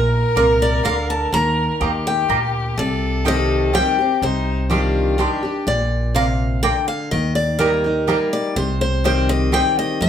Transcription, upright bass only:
Already playing: A#1
0.36 C2
0.85 D2
1.33 D#2
1.81 D#2
2.29 D2
2.77 C2
4.22 C2
5.67 A#1
7.12 D#2
8.56 C2
10.01 F2

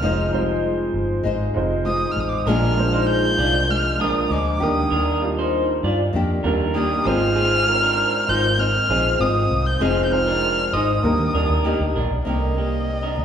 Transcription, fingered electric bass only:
0.02 F1
0.94 G1
1.25 G#1
1.55 F1
2.17 A1
2.47 A#1
3.39 C2
4.00 A#1
4.31 D2
4.61 D#2
4.92 D#2
5.83 G2
6.14 F2
6.44 D#2
7.05 G#1
8.29 G#1
8.89 A#1
9.20 G#1
9.50 C2
9.81 F1
10.73 G#1
11.04 D#2
11.19 D#3
11.34 D#2
11.50 D#2
11.80 D2
11.96 A#1
12.11 B1
12.26 C2
13.18 D2

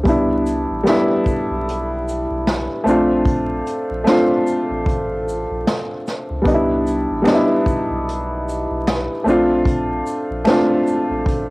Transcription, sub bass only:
0.05 C2
0.70 A1
1.50 B1
2.30 B1
2.86 A#1
3.90 A#1
4.70 A1
5.50 A#1
6.30 C#2
6.46 C2
7.10 A1
7.90 B1
8.70 B1
9.26 A#1
10.30 A#1
11.10 A1

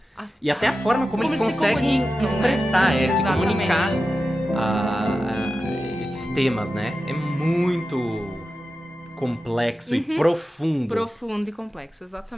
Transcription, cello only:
0.61 G3
1.17 E3
1.72 A3
2.80 G3
3.35 F3
3.91 E3
4.47 G3
4.77 A3
5.35 G#3
5.93 F3
6.22 E3

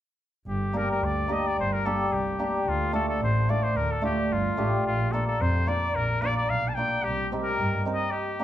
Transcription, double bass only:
0.47 G1
1.02 D2
1.57 G1
2.11 C2
2.65 D2
3.20 A1
3.75 D2
4.30 G1
4.57 A1
4.85 A#1
5.40 F2
5.94 A#1
6.49 B1
7.04 C2
7.58 G2

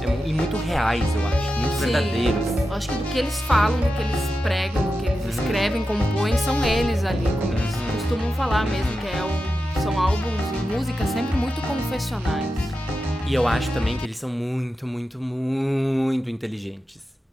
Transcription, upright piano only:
0.38 C4 D#4 G#4
1.00 C4 D#4 G#4
1.63 C#4 F4 G#4
2.25 C#4 F4 G#4
2.88 C4 D#4 G#4
3.50 C4 D#4 A#4
4.12 C#4 F4 G#4
4.75 C#4 F4 G4
5.38 C4 D#4 G#4
5.99 C4 D#4 G#4
6.63 C#4 F4 G#4
7.25 C#4 F4 G#4
7.88 C4 D#4 G#4
8.50 C4 D#4 G#4
9.13 C4 D#4 G4
9.75 C4 D#4 G4
10.38 A#3 D#4 G4
11.01 A#3 D#4 G4
11.64 A#3 D#4 A#4
12.25 A#3 D#4 G4
12.88 C4 D#4 G#4
13.50 C4 D#4 G#4

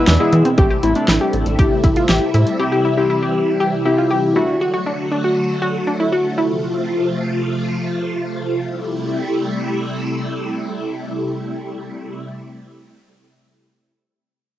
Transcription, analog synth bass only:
0.07 E2
0.33 E3
0.58 A1
0.83 A1
1.08 A1
1.33 A1
1.46 A1
1.59 A1
1.84 A1
2.09 A1
2.34 A2

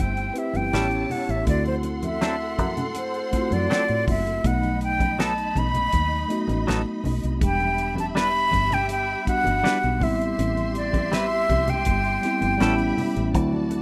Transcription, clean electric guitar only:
0.73 G3 C#4 E4 A4
2.21 F#3 C4 D4 A4
3.70 F#3 C4 D4 A4
5.19 F#3 B3 D#4 A4
6.67 F#3 B3 D#4 A4
8.15 G3 D4 E4 B4
9.64 G3 D4 E4 B4
11.12 G3 C4 E4 B4
12.60 G3 C#4 E4 A4

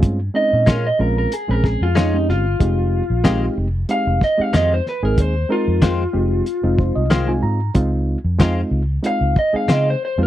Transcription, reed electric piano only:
Already playing: G#3 C4 C#4 F4
0.34 G#3 C4 C#4 D#4
0.99 G#3 C4 C#4 F4
1.48 G#3 C4 C#4 G#4
2.13 G#3 C4 C#4 G4
2.60 G#3 C4 D#4 G4
3.24 G#3 C4 D#4 G4
3.89 G#3 C4 D#4 G4
4.38 G#3 C4 D#4 G4
5.03 G#3 C4 D#4 G#4
5.49 G#3 C4 D#4 A#4
6.13 G#3 C4 D#4 G4
6.63 G#3 C4 D#4 F4
6.78 C5
6.95 D#5
7.11 F5
7.28 G#3 C4 D#4 F4 G#5
7.43 A#5
7.74 G#3 C4 D#4 F4
8.38 G#3 C4 D#4 F4
9.03 G#3 C4 D#4 F4
9.53 G#3 C4 D#4 G#4
10.18 G#3 C4 D#4 F4

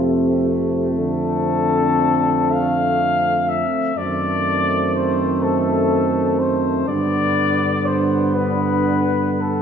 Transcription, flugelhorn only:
0.97 A4
2.52 F5
3.48 E5
3.98 D5
4.95 C5
5.43 A4
6.39 C5
6.88 D5
7.86 C5
8.35 B4
9.41 A4

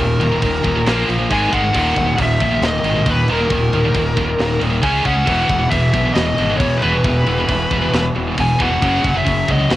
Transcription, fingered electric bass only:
0.00 D#1
0.19 D#1
0.42 D#1
0.65 D#1
0.87 A#1
1.09 A#1
1.31 G#1
1.53 G#1
1.74 D#1
1.96 D#1
2.18 D#1
2.40 A#1
2.61 D#1
2.83 G#1
3.06 D#2
3.28 D#1
3.51 D#1
3.72 D#1
3.95 D#1
4.17 D#1
4.39 D#1
4.61 D#1
4.83 C#2
5.05 C#2
5.28 E1
5.49 E1
5.72 E1
5.94 B1
6.16 E1
6.38 G#1
6.60 E2
6.83 E1
7.04 E1
7.28 E1
7.49 E1
7.71 E1
7.93 E1
8.15 E1
8.38 E1
8.60 E1
8.82 F#1
9.04 F#1
9.26 F#1
9.48 C#2
9.71 F#1

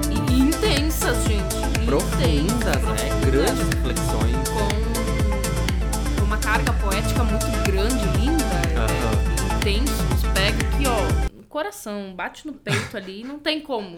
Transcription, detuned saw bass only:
0.03 A1
0.16 A2
0.40 A1
0.52 A1
0.65 A1
0.89 A1
1.01 A1
1.14 A1
1.38 A1
1.51 A1
1.63 A1
1.88 A1
2.00 A1
2.12 A1
2.37 A1
2.49 A1
2.61 A1
2.86 A1
2.98 A1
3.11 A1
3.35 A1
3.47 A1
3.60 A1
3.84 A1
3.96 A1
4.09 A1
4.34 A1
4.46 A1
4.58 A1
4.83 A1
4.95 A1
5.07 A1
5.32 A1
5.44 A1
5.57 A1
5.81 A1
5.93 A1
6.06 A1
6.30 A1
6.42 A1
6.55 A1
6.79 A1
6.92 A1
7.04 A1
7.29 A1
7.41 A1
7.53 A1
7.78 A1
7.90 A1
8.02 A1
8.27 A1
8.39 A1
8.52 A1
8.76 A1
8.88 A1
9.01 A1
9.25 A1
9.38 A1
9.50 A1
9.75 A1
9.87 A1
9.99 A1
10.24 A1
10.36 A1
10.48 A1
10.73 A1
10.85 A1
10.97 A1
11.22 A1

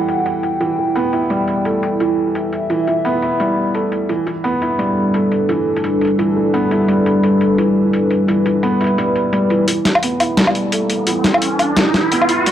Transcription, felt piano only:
Already playing: E3 G3 A3 B3 E4
0.60 E3
0.78 E3
0.95 B3
1.13 E4
1.30 G3
1.65 A3
2.00 E3
2.70 E3
2.88 E3
3.05 B3
3.23 E4
3.40 G3
3.75 A3
4.09 E3
4.26 E3
4.44 B3
4.62 E4
4.79 G3
5.14 A3
5.49 E3
6.19 E3
6.37 E3
6.54 B3
6.71 E4
6.88 G3
7.23 A3
7.58 E3
8.28 E3
8.46 E3
8.63 B3
8.81 E4
8.98 G3
9.33 G3
9.51 E3
9.68 E3
9.85 E3
10.03 B3
10.20 E4
10.38 G3
10.72 A3
11.07 E3
11.77 E3
11.94 E3
12.12 B3
12.29 E4
12.47 G3

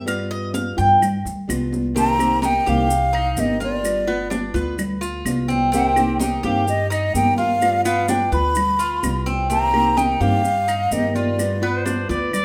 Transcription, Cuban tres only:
0.08 F5
0.31 D#5
0.54 F5
0.78 G5
1.96 C4
2.43 D#4
2.66 G4
3.13 D#4
3.60 F4
4.07 B3
4.30 D4
4.54 B4
5.01 F4
5.48 C4
5.72 C4
6.19 D#4
6.43 G4
6.90 D#4
7.38 F4
7.85 B3
8.08 D4
8.32 B4
8.79 F4
9.26 C4
9.50 C4
9.97 D#4
10.21 G4
10.68 D#4
11.15 F4
11.63 B3
11.85 D4
12.09 B4

